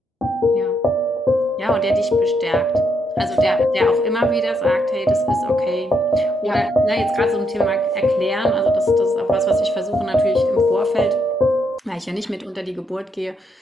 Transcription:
0.21 0.38 G5 medium
0.42 0.82 A#4 medium
0.84 1.24 D5 medium
1.27 1.66 C5 medium
1.69 1.86 D5 medium
1.90 2.07 D#5 medium
2.11 2.51 A#4 medium
2.54 2.70 D5 medium
2.75 3.14 D#5 medium
3.17 3.34 F5 medium
3.38 3.55 D#5 medium
3.59 3.76 C5 medium
3.80 4.20 A#4 medium
4.22 4.62 D5 medium
4.65 5.04 C5 medium
5.07 5.24 D#5 medium
5.28 5.45 G#5 medium
5.49 5.89 C5 medium
5.91 6.08 D5 medium
6.13 6.52 D#5 medium
6.55 6.72 F5 medium
6.76 6.93 D#5 medium
6.97 7.14 G5 medium
7.18 7.58 A#4 medium
7.60 8.00 D5 medium
8.03 8.42 C5 medium
8.45 8.62 D5 medium
8.66 8.83 D#5 medium
8.87 9.27 A#4 medium
9.29 9.46 D5 medium
9.51 9.90 D#5 medium
9.93 10.10 F5 medium
10.14 10.31 D#5 medium
10.35 10.52 C5 medium
10.56 10.96 A#4 medium
10.98 11.38 D5 medium
11.41 11.79 C5 medium

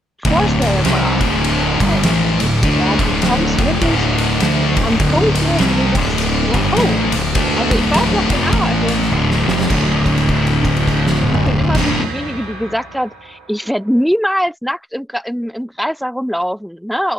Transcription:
0.25 0.81 D1 loud
0.25 0.84 D2 loud
0.25 0.85 A2 loud
0.25 0.85 D3 loud
0.25 kick loud
0.25 ride loud
0.62 ride medium
0.84 1.19 C2 loud
0.84 1.20 C3 loud
0.84 1.20 G3 medium
0.84 1.21 C4 loud
0.84 snare loud
0.84 ride loud
1.21 1.77 D1 medium
1.21 1.79 D2 medium
1.21 1.80 A2 medium
1.21 1.80 D3 loud
1.21 kick loud
1.21 ride medium
1.44 ride loud
1.80 2.02 G1 loud
1.80 2.03 G2 medium
1.80 2.03 D3 medium
1.80 2.04 G3 loud
1.80 kick loud
1.80 ride medium
2.03 2.37 A1 medium
2.03 2.39 A2 medium
2.03 2.39 E3 loud
2.03 2.40 A3 loud
2.03 snare loud
2.03 ride loud
2.40 2.62 D1 medium
2.40 2.59 D2 medium
2.40 2.59 A2 medium
2.40 ride medium
2.63 2.97 D2 loud
2.63 2.98 D3 loud
2.63 2.99 A3 loud
2.63 2.99 D4 loud
2.63 kick loud
2.63 ride loud
2.99 3.54 D1 medium
2.99 3.57 D2 medium
2.99 3.58 A2 medium
2.99 3.58 D3 loud
2.99 kick loud
2.99 ride medium
3.22 snare loud
3.22 ride loud
3.58 3.80 F1 loud
3.58 3.81 F2 loud
3.58 3.81 C3 medium
3.58 3.82 F3 loud
3.58 kick loud
3.58 ride medium
3.81 4.37 D1 loud
3.81 4.40 D2 medium
3.81 4.41 A2 loud
3.81 4.40 D3 medium
3.81 kick loud
3.81 ride loud
4.18 ride medium
4.40 4.75 D2 loud
4.40 4.76 D3 medium
4.40 4.76 A3 loud
4.40 4.77 D4 medium
4.40 snare loud
4.40 ride loud
4.77 4.98 D1 loud
4.77 5.00 D2 medium
4.77 5.00 A2 medium
4.77 5.00 D3 loud
4.77 kick loud
4.77 ride medium
5.00 5.55 D1 loud
5.00 5.58 D2 medium
5.00 5.59 A2 loud
5.00 5.59 D3 loud
5.00 kick loud
5.00 ride loud
5.35 ride medium
5.58 5.93 C2 loud
5.58 5.94 C3 loud
5.58 5.94 G3 loud
5.58 5.94 C4 loud
5.58 snare loud
5.58 ride loud
5.95 6.50 D1 loud
5.95 6.53 D2 medium
5.95 6.53 A2 loud
5.95 6.54 D3 loud
5.95 kick loud
5.95 ride medium
6.18 ride loud
6.54 6.75 G1 loud
6.54 6.76 G2 medium
6.54 6.77 D3 loud
6.54 6.77 G3 medium
6.54 kick loud
6.54 ride medium
6.76 7.10 A1 loud
6.76 7.12 A2 loud
6.76 7.12 E3 loud
6.76 7.12 A3 loud
6.76 snare loud
6.76 ride loud
7.12 7.33 D1 medium
7.12 7.31 D2 medium
7.12 7.31 A2 medium
7.12 ride medium
7.35 7.69 D2 medium
7.35 7.70 D3 medium
7.35 7.71 A3 loud
7.35 7.71 D4 loud
7.35 kick loud
7.35 ride loud
7.71 8.26 D1 loud
7.71 8.29 D2 medium
7.71 8.29 A2 medium
7.71 8.30 D3 medium
7.71 kick loud
7.71 ride medium
7.94 snare loud
7.94 ride loud
8.30 8.51 F1 loud
8.30 8.53 F2 medium
8.30 8.53 C3 loud
8.30 8.53 F3 loud
8.30 kick loud
8.30 ride medium
8.52 9.07 A1 medium
8.52 9.11 A2 medium
8.52 9.11 E3 loud
8.52 9.11 A3 loud
8.52 kick loud
8.52 ride medium
8.88 ride medium
9.02 snare soft
9.12 9.45 D1 medium
9.12 9.46 D2 medium
9.12 9.47 A2 loud
9.12 9.47 D3 loud
9.12 high tom medium
9.31 snare medium
9.47 9.69 F1 medium
9.47 9.69 F2 medium
9.47 9.70 C3 medium
9.47 9.70 F3 loud
9.47 snare loud
9.61 snare loud
9.70 11.63 D1 loud
9.70 11.74 D2 loud
9.70 11.76 A2 loud
9.70 11.78 D3 loud
9.70 kick loud
9.70 crash medium
10.06 kick medium
10.06 crash soft
10.18 crash medium
10.29 kick medium
10.29 crash soft
10.47 crash soft
10.65 kick medium
10.65 crash medium
10.77 crash soft
10.88 kick medium
10.88 crash medium
11.07 snare medium
11.23 high tom medium
11.34 mid tom medium
11.46 mid tom loud
11.64 floor tom medium
11.75 11.97 D1 loud
11.75 11.98 D2 medium
11.75 11.99 A2 loud
11.75 kick loud
11.75 snare medium
11.75 crash medium
11.79 12.00 D3 loud

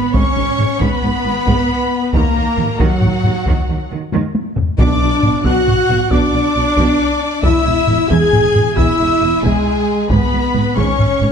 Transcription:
0.00 0.14 B3 medium
0.00 0.15 B3 loud
0.00 0.13 B4 loud
0.00 0.14 B5 loud
0.00 0.15 B5 loud
0.13 0.22 G#1 medium
0.13 0.22 G#2 medium
0.13 0.81 C#4 loud
0.13 0.79 C#5 loud
0.13 0.83 C#6 loud
0.13 0.79 C#6 loud
0.13 taiko medium
0.36 0.44 G#1 medium
0.36 0.45 G#2 medium
0.36 taiko low-mid medium
0.58 0.66 G#1 medium
0.58 0.66 G#2 medium
0.58 taiko low-mid medium
0.80 0.88 G#1 medium
0.80 0.89 G#2 loud
0.80 2.13 B3 loud
0.80 2.15 B3 loud
0.80 2.13 B4 loud
0.80 2.13 B5 loud
0.80 2.14 B5 loud
0.80 taiko medium
1.02 1.10 G#1 medium
1.02 1.11 G#2 medium
1.25 1.33 G#1 medium
1.25 1.33 G#2 medium
1.47 1.55 G#1 loud
1.47 1.55 G#2 loud
1.47 taiko medium
2.13 2.21 D#2 loud
2.13 2.22 D#3 loud
2.13 2.79 A#3 loud
2.13 2.78 A#4 loud
2.13 2.83 A#5 loud
2.13 2.79 A#5 loud
2.13 taiko loud
2.36 2.44 D#2 medium
2.36 2.45 D#3 medium
2.57 2.66 D#2 medium
2.57 2.66 D#3 medium
2.57 taiko low-mid medium
2.79 2.87 D#2 loud
2.79 2.88 D#3 loud
2.79 3.90 F#3 loud
2.79 3.91 F#3 medium
2.79 3.91 F#4 loud
2.79 3.91 F#5 loud
2.79 taiko medium
3.01 3.10 D#2 medium
3.01 3.11 D#3 medium
3.01 taiko low-mid medium
3.23 3.33 D#2 medium
3.23 3.33 D#3 medium
3.23 taiko low-mid medium
3.46 3.54 D#2 loud
3.46 3.56 D#3 loud
3.46 taiko medium
3.68 3.76 D#2 medium
3.68 3.77 D#3 medium
3.91 3.99 D#2 medium
3.91 4.00 D#3 medium
4.12 4.21 D#2 loud
4.12 4.22 D#3 loud
4.12 taiko high medium
4.35 taiko high loud
4.57 taiko low loud
4.78 4.87 B1 loud
4.78 5.41 B2 loud
4.78 4.87 B2 loud
4.78 5.41 D4 loud
4.78 5.41 D5 loud
4.78 5.41 D6 loud
4.78 5.46 D6 loud
4.78 taiko loud
5.01 5.09 B1 medium
5.01 5.10 B2 medium
5.23 5.31 B1 medium
5.23 5.31 B2 medium
5.23 taiko low-mid medium
5.44 5.52 B1 loud
5.44 5.54 B2 loud
5.44 6.12 F#4 loud
5.44 6.11 F#4 loud
5.44 6.12 F#5 loud
5.44 6.12 F#6 loud
5.44 6.11 F#6 loud
5.44 taiko medium
5.67 5.75 B1 medium
5.67 5.76 B2 medium
5.67 taiko low-mid medium
5.89 5.97 B1 medium
5.89 5.98 B2 medium
5.89 taiko low-mid medium
6.11 6.19 B1 loud
6.11 6.20 B2 loud
6.11 7.42 D4 loud
6.11 7.41 D5 loud
6.11 7.43 D6 loud
6.11 7.42 D6 loud
6.11 taiko medium
6.33 6.42 B1 medium
6.33 6.42 B2 medium
6.56 6.64 B1 medium
6.56 6.64 B2 medium
6.77 6.85 B1 loud
6.77 6.87 B2 loud
6.77 taiko medium
7.43 7.52 E1 loud
7.43 7.52 E2 loud
7.43 8.09 E4 loud
7.43 8.10 E5 loud
7.43 8.09 E6 loud
7.43 taiko loud
7.66 7.74 E1 medium
7.66 7.74 E2 medium
7.88 7.96 E1 medium
7.88 7.96 E2 medium
7.88 taiko low-mid medium
8.09 8.19 E1 loud
8.09 8.18 E2 loud
8.09 8.76 G#4 loud
8.09 8.77 G#4 loud
8.09 8.77 G#5 loud
8.09 8.77 G#6 loud
8.09 8.78 G#6 loud
8.09 taiko medium
8.32 8.41 E1 medium
8.32 8.40 E2 medium
8.32 taiko low-mid medium
8.54 8.63 E1 medium
8.54 8.62 E2 medium
8.54 taiko low-mid medium
8.76 8.85 E1 medium
8.76 8.84 E2 loud
8.76 9.43 E4 loud
8.76 9.42 E5 loud
8.76 9.42 E6 loud
8.76 taiko medium
8.99 9.07 E1 medium
8.99 9.07 E2 medium
9.21 9.30 E1 medium
9.21 9.29 E2 medium
9.42 9.52 E1 medium
9.42 9.51 E2 loud
9.42 10.10 G#3 loud
9.42 10.11 G#3 loud
9.42 10.10 G#4 loud
9.42 10.09 G#5 loud
9.42 10.08 G#5 loud
9.42 taiko medium
10.09 10.18 G#1 loud
10.09 10.18 G#2 loud
10.09 10.76 B3 loud
10.09 10.75 B3 loud
10.09 10.75 B4 loud
10.09 10.75 B5 loud
10.09 taiko loud
10.32 10.40 G#1 medium
10.32 10.40 G#2 medium
10.54 10.62 G#1 medium
10.54 10.62 G#2 medium
10.54 taiko low-mid medium
10.76 10.85 G#1 loud
10.76 10.84 G#2 loud
10.76 11.32 C#4 loud
10.76 11.32 C#5 loud
10.76 11.32 C#6 loud
10.76 11.19 C#6 loud
10.76 taiko medium
10.98 11.07 G#1 medium
10.98 11.06 G#2 medium
10.98 taiko low-mid medium
11.21 11.30 G#1 medium
11.21 11.29 G#2 medium
11.21 taiko low-mid medium

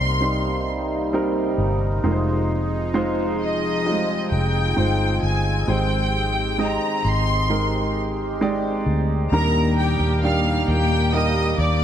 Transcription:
0.00 1.55 C2 medium
0.00 2.01 C3 medium
0.00 2.04 C3 soft
0.00 0.20 G3 medium
0.00 2.00 G3 medium
0.00 2.00 A#3 medium
0.00 0.21 C4 medium
0.00 0.21 D#4 medium
0.00 5.64 D#4 medium
0.00 1.15 A#4 medium
0.00 0.67 C6 loud
0.20 1.08 G3 medium
0.20 1.08 C4 medium
0.20 1.08 D#4 medium
0.20 1.09 C5 medium
1.13 1.99 G3 medium
1.13 1.99 C4 medium
1.13 2.00 D#4 medium
1.13 2.00 A#4 medium
1.58 2.01 G1 medium
2.04 4.27 F1 medium
2.04 3.36 C3 medium
2.04 5.64 F3 medium
2.04 2.90 G#3 medium
2.04 9.27 C4 medium
2.04 2.90 D#4 medium
2.04 2.91 F4 medium
2.04 5.64 G#4 medium
2.04 2.11 A#4 medium
2.12 2.94 C5 medium
2.94 3.81 G#3 medium
2.94 3.81 D#4 medium
2.94 3.81 F4 medium
2.94 3.81 C5 medium
3.41 4.28 D#5 medium
3.85 3.92 G3 medium
3.85 4.72 D#4 medium
3.85 4.72 F4 medium
3.85 4.72 D#5 medium
3.92 4.75 G#3 medium
4.32 4.74 F1 medium
4.32 5.18 G5 medium
4.76 5.20 G1 medium
4.76 5.63 G#3 medium
4.76 5.63 D#4 medium
4.76 5.64 F4 medium
4.76 5.64 C5 medium
5.23 5.65 G1 medium
5.23 5.68 G#5 medium
5.67 6.77 G#1 medium
5.67 7.00 G#2 medium
5.67 7.00 D#3 medium
5.67 6.54 G#3 medium
5.67 9.28 G#3 medium
5.67 6.54 D#4 medium
5.67 7.48 G4 medium
5.67 6.54 G4 medium
5.67 6.55 C5 medium
5.67 6.60 G5 medium
6.58 7.45 G#3 medium
6.58 7.45 D#4 medium
6.58 7.45 G4 medium
6.58 7.45 D#5 medium
6.58 7.06 A#5 medium
7.05 8.82 G#1 medium
7.05 7.96 C6 loud
7.49 8.36 G#3 medium
7.49 8.36 D#4 medium
7.49 9.29 G4 medium
7.49 8.36 G4 medium
7.49 8.36 A#4 medium
8.41 9.27 G#3 medium
8.41 9.27 D#4 medium
8.41 9.28 G4 medium
8.41 9.28 D5 medium
8.86 9.28 D2 medium
9.32 9.96 D#2 loud
9.32 11.84 A#2 medium
9.32 10.65 A#2 medium
9.32 11.84 D#3 medium
9.32 10.18 G3 medium
9.32 11.84 A#3 medium
9.32 10.18 D4 medium
9.32 10.19 D#4 medium
9.32 11.84 G4 medium
9.32 10.19 A#4 medium
9.32 9.75 A#4 medium
9.32 9.75 A#5 loud
9.79 10.24 G4 medium
9.79 10.23 G5 medium
10.00 10.64 D#2 medium
10.23 11.09 G3 medium
10.23 11.10 D4 medium
10.23 11.10 D#4 medium
10.23 11.10 G4 medium
10.23 10.65 F5 medium
10.23 10.65 F6 medium
10.68 11.55 D#2 medium
10.68 11.11 G4 medium
10.68 11.11 G5 medium
11.13 11.84 G3 medium
11.13 11.84 A#3 medium
11.13 11.84 D#4 medium
11.13 11.84 A#4 medium
11.13 11.59 D#5 medium
11.13 11.60 D#6 medium
11.58 11.84 D#2 medium
11.58 11.84 D5 medium
11.58 11.84 D6 medium

